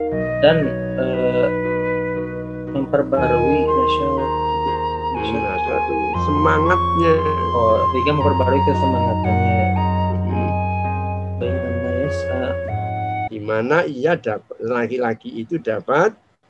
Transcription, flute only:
0.10 0.63 D#5 medium
0.62 1.14 C#5 medium
1.13 2.66 B4 medium
3.16 3.64 G#5 medium
3.67 4.18 C6 medium
4.17 5.15 A#5 medium
5.14 6.15 G#5 medium
6.13 6.66 C6 medium
6.65 7.15 C#6 medium
7.16 8.21 C6 medium
8.20 9.25 A#5 medium
9.23 9.77 F#5 medium
9.76 10.11 A#5 medium
10.30 11.12 G#5 medium
11.42 12.69 C#5 medium
12.68 13.28 F#5 medium

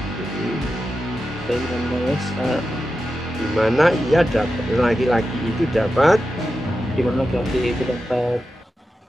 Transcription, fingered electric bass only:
0.00 0.58 G1 loud
0.61 1.12 B1 loud
1.16 1.50 D1 medium
1.52 2.03 E1 loud
2.08 2.42 G1 loud
2.45 2.95 D1 medium
2.99 3.87 E1 medium
3.90 4.25 B1 medium
4.26 7.28 B0 loud
7.46 7.80 B0 loud

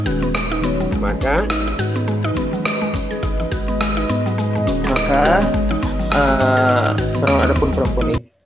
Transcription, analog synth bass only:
0.06 0.88 D#1 medium
0.92 1.15 G#1 medium
1.21 1.74 G#1 medium
1.79 2.32 G#2 medium
3.23 3.46 G#1 medium
3.52 4.05 G#1 medium
4.10 4.69 G#2 medium
4.67 5.49 D#1 medium
5.54 5.77 G#1 medium
5.83 6.36 G#1 medium
6.41 7.29 G#2 medium
7.27 7.80 D#2 medium
7.85 8.08 G#1 medium
8.14 8.18 G#1 medium

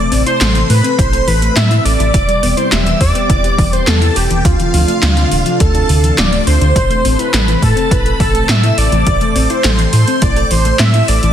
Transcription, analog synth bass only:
0.12 0.23 A1 medium
0.41 0.63 A1 loud
0.70 0.81 A2 loud
0.99 1.21 A1 medium
1.28 1.50 A1 loud
1.56 1.79 A2 medium
1.85 1.96 A1 medium
2.00 2.11 A1 medium
2.14 2.25 E1 loud
2.43 2.54 E1 medium
2.72 2.94 E1 loud
3.01 3.12 E2 loud
3.30 3.52 E1 medium
3.58 3.81 E1 medium
3.87 4.10 E2 medium
4.16 4.27 E1 medium
4.30 4.42 E1 medium
4.45 4.56 D2 loud
4.74 4.85 D2 medium
5.02 5.25 D2 loud
5.31 5.43 D1 loud
5.60 5.83 D2 medium
5.89 6.12 D2 medium
6.18 6.41 D1 medium
6.47 6.58 D2 medium
6.61 6.72 D2 medium
6.76 6.87 A1 loud
7.05 7.16 A1 medium
7.33 7.56 A1 loud
7.62 7.74 A2 loud
7.91 8.14 A1 medium
8.20 8.42 A1 medium
8.49 8.71 A2 medium
8.78 8.89 A1 medium
8.92 9.03 A1 medium
9.07 9.18 A1 loud
9.35 9.47 A1 medium
9.64 9.87 A1 loud
9.93 10.04 A2 loud
10.22 10.44 A1 medium
10.51 10.73 A1 medium
10.79 11.02 A2 medium
11.08 11.20 A1 medium
11.23 11.32 A1 medium

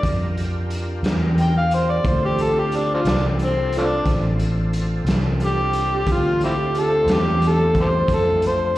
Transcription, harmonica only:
1.41 1.55 G5 medium
1.57 1.72 F5 medium
1.74 1.92 C5 medium
1.91 2.09 D5 medium
2.07 2.22 C5 medium
2.25 2.43 G4 medium
2.42 2.61 A4 medium
2.59 2.78 G4 medium
2.76 2.90 D4 medium
2.94 3.01 C4 medium
2.94 3.00 D4 medium
2.94 3.12 F4 medium
3.11 3.24 D4 medium
3.44 3.74 C4 medium
3.78 3.84 F3 medium
3.78 3.84 A3 medium
3.78 4.08 D4 medium
5.45 6.08 G4 loud
6.11 6.42 F4 medium
6.45 6.53 C4 medium
6.45 6.52 E4 medium
6.45 6.81 G4 medium
6.79 7.15 A4 medium
7.14 7.49 G4 loud
7.48 7.77 A4 medium
7.80 7.89 G4 medium
7.80 7.86 A4 medium
7.80 8.10 C5 medium
8.14 8.44 A4 medium
8.47 8.77 C5 loud

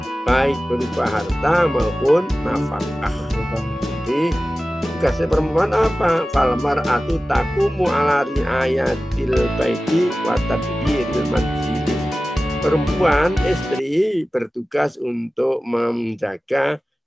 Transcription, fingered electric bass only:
0.29 1.26 E2 medium
1.30 1.77 D2 medium
1.80 2.03 A1 medium
2.31 3.28 D2 medium
3.30 3.78 C#2 medium
3.80 4.05 B1 medium
4.32 5.29 E2 medium
5.33 5.80 D2 medium
5.84 6.07 A1 medium
6.34 7.31 D2 medium
7.35 7.82 C#2 medium
7.86 8.09 E2 medium
8.36 8.83 E2 medium
8.86 9.09 G1 medium
9.12 9.34 A1 medium
9.37 9.60 A1 medium
10.37 10.60 A1 loud
10.61 10.87 A1 medium
10.87 10.98 C#2 medium
11.11 12.08 D2 loud
12.36 12.60 D2 medium
12.62 12.89 D2 medium
12.87 13.11 C#2 loud
13.37 13.60 B1 loud

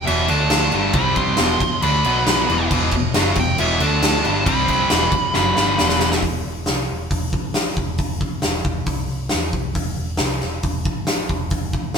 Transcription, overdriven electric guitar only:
0.07 0.28 E2 medium
0.07 0.28 B2 medium
0.07 0.28 E3 loud
0.29 0.72 D3 medium
0.29 0.72 A3 medium
0.29 0.72 D4 medium
0.73 0.94 G2 medium
0.73 0.94 D3 loud
0.73 0.94 G3 medium
0.95 1.38 C3 loud
0.95 1.38 G3 loud
0.95 1.39 C4 loud
1.39 1.60 E2 loud
1.39 1.60 B2 loud
1.39 1.60 E3 loud
1.62 muted overdriven electric guitar stroke medium
1.83 2.04 D3 medium
1.83 2.04 A3 loud
1.83 2.05 D4 medium
2.05 2.48 B2 medium
2.05 2.48 F#3 medium
2.05 2.49 B3 medium
2.50 2.70 E2 loud
2.50 2.71 B2 loud
2.50 2.71 E3 loud
2.72 2.92 E2 loud
2.72 2.93 B2 loud
2.72 2.93 E3 loud
2.94 3.11 E2 medium
2.94 3.11 B2 medium
3.15 3.36 F#2 loud
3.15 3.36 C#3 loud
3.15 3.36 F#3 loud
3.38 3.55 E2 medium
3.38 3.55 B2 medium
3.59 3.80 E2 medium
3.59 3.80 B2 loud
3.59 3.80 E3 loud
3.80 4.24 D3 medium
3.80 4.24 A3 medium
3.80 4.24 D4 medium
4.25 4.46 G2 loud
4.25 4.45 D3 loud
4.25 4.45 G3 loud
4.46 4.89 C3 loud
4.46 4.89 G3 loud
4.46 4.90 C4 loud
4.90 5.11 E2 loud
4.90 5.12 B2 loud
4.90 5.12 E3 loud
5.12 muted overdriven electric guitar stroke medium
5.34 5.56 F#2 loud
5.34 5.56 C#3 medium
5.34 5.56 F#3 loud
5.56 5.78 G2 medium
5.56 5.78 D3 medium
5.56 5.78 G3 loud
5.78 6.22 E2 loud
5.78 6.22 B2 loud
5.78 6.22 E3 loud

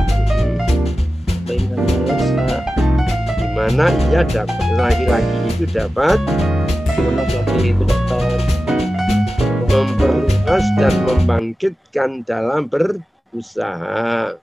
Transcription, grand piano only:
0.11 0.27 F5 medium
0.30 0.39 D#5 medium
0.42 0.57 D5 medium
0.59 0.65 F5 medium
0.68 0.85 C3 soft
0.68 0.84 F3 soft
0.68 0.85 A#3 soft
0.68 0.85 D4 medium
1.77 2.16 C3 medium
1.77 2.16 F3 medium
1.77 2.16 A#3 medium
1.77 2.16 D4 medium
2.09 2.19 F5 medium
2.19 2.35 C3 medium
2.19 2.35 F3 soft
2.19 2.35 A#3 soft
2.19 2.35 D#4 medium
2.19 2.37 D#5 medium
2.38 2.48 E5 medium
2.50 2.67 F5 medium
2.67 2.78 G5 medium
2.77 2.94 F3 medium
2.77 2.94 A3 medium
2.77 2.94 C4 medium
2.77 2.94 D#4 medium
2.77 2.97 A5 medium
2.98 3.09 F#5 medium
3.11 3.27 F5 medium
3.29 3.39 E5 medium
3.42 3.68 F5 medium
3.88 4.27 D#3 medium
3.88 4.27 G#3 medium
3.88 4.27 C#4 medium
3.88 4.27 F4 medium
4.49 4.59 G5 medium
4.61 4.77 G#5 medium
4.79 4.89 F#5 medium
4.91 5.08 F5 medium
5.08 5.47 G#3 medium
5.08 5.47 A#3 medium
5.08 5.47 D4 medium
5.08 5.47 F4 medium
5.08 5.47 D5 medium
6.10 6.37 C#5 medium
6.27 6.67 D#3 medium
6.27 6.66 G#3 medium
6.27 6.66 C#4 medium
6.27 6.66 F4 medium
6.41 6.85 D#5 medium
6.89 7.16 E5 medium
6.97 7.14 C#3 medium
6.97 7.15 F#3 medium
6.97 7.14 B3 medium
6.97 7.15 E4 medium
7.18 7.56 E5 loud
7.47 7.58 E3 medium
7.47 7.57 G3 medium
7.47 7.57 A#3 medium
7.47 7.57 C#4 medium
7.90 8.17 C#5 medium
8.21 8.65 D#5 medium
8.67 8.78 C#3 medium
8.67 8.78 F#3 medium
8.67 8.78 B3 medium
8.67 8.78 D#4 medium
8.67 8.96 F#5 medium
8.94 8.96 F5 medium
8.99 9.37 F#5 loud
9.40 9.56 E3 medium
9.40 9.56 G#3 medium
9.40 9.56 A#3 medium
9.40 9.56 C#4 medium
9.70 9.97 C#5 medium
9.99 10.16 C#3 medium
9.99 10.16 F#3 medium
9.99 10.15 B3 medium
9.99 10.16 D#4 medium
9.99 10.45 D#5 medium
10.47 10.75 F#5 loud
10.77 11.16 D#3 medium
10.77 11.17 G#3 medium
10.77 11.17 C#4 medium
10.77 11.17 F#4 medium
10.77 11.17 D#5 medium

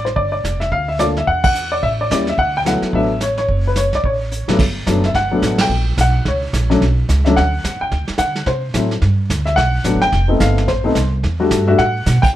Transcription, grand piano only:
0.05 0.10 C5 medium
0.16 0.31 D5 medium
0.32 0.61 D5 medium
0.60 0.72 E5 medium
0.72 0.89 F5 loud
0.88 1.00 E5 medium
0.99 1.14 A3 soft
0.99 1.15 A#3 soft
0.99 1.15 D4 soft
0.99 1.15 F4 medium
0.99 1.05 D5 medium
1.18 1.28 E5 medium
1.27 1.42 F#5 loud
1.44 1.72 F#5 loud
1.72 1.82 D5 medium
1.83 1.88 E5 loud
2.01 2.10 D5 medium
2.11 2.26 G3 medium
2.11 2.26 A#3 soft
2.11 2.26 C#4 soft
2.11 2.26 E4 medium
2.11 2.28 D5 medium
2.29 2.38 E5 medium
2.39 2.56 F#5 loud
2.57 2.61 G5 medium
2.65 2.92 F#3 medium
2.65 2.92 A3 medium
2.65 2.92 B3 soft
2.65 2.92 E4 medium
2.65 2.95 F#5 medium
2.93 3.09 F#3 medium
2.93 3.09 A3 medium
2.93 3.09 B3 medium
2.93 3.09 D4 medium
2.93 3.23 E5 medium
3.23 3.37 C#5 medium
3.38 3.64 C#5 medium
3.67 3.78 B4 medium
3.77 3.94 C#5 medium
3.95 4.04 D5 medium
4.05 4.46 C#5 medium
4.48 4.58 G2 medium
4.48 4.58 F#3 medium
4.48 4.58 A3 medium
4.48 4.58 B3 medium
4.48 4.59 D4 medium
4.87 5.02 F#3 medium
4.87 5.02 A3 medium
4.87 5.03 B3 medium
4.87 5.03 D4 medium
5.05 5.10 E5 medium
5.15 5.57 F#5 medium
5.31 5.68 F#3 medium
5.31 5.68 A3 medium
5.31 5.68 B3 medium
5.31 5.69 D4 medium
5.61 5.86 G5 loud
6.01 6.28 F#5 medium
6.28 6.68 C#5 medium
6.70 6.80 F#3 medium
6.70 6.80 A3 medium
6.70 6.80 C#4 medium
6.70 6.80 D4 medium
7.25 7.36 F#3 medium
7.25 7.36 A3 medium
7.25 7.36 C#4 medium
7.25 7.36 D4 medium
7.25 7.36 E5 medium
7.37 7.82 F#5 loud
7.81 8.07 G5 medium
8.19 8.48 F#5 loud
8.47 8.88 C5 medium
8.75 8.90 F#3 medium
8.75 8.90 A3 soft
8.75 8.90 C4 soft
8.75 8.90 E4 medium
9.46 9.56 E5 medium
9.56 9.98 F#5 loud
9.85 10.00 F#3 medium
9.85 10.00 A3 soft
9.85 10.00 B3 medium
9.85 10.01 D4 medium
10.02 10.28 G5 loud
10.28 10.65 A3 medium
10.28 10.66 B3 medium
10.28 10.66 C4 medium
10.28 10.66 D#4 medium
10.41 10.66 F5 medium
10.68 11.10 C5 medium
10.84 10.94 A3 medium
10.84 10.95 B3 medium
10.84 10.95 C4 medium
10.84 10.95 D#4 medium
11.40 11.66 G3 medium
11.40 11.66 A3 medium
11.40 11.66 D4 medium
11.40 11.66 F#4 medium
11.67 11.78 G3 medium
11.67 11.78 A3 medium
11.67 11.78 D4 medium
11.67 11.78 F#4 medium
11.67 11.79 E5 medium
11.78 12.25 F#5 loud
12.22 12.36 G5 loud

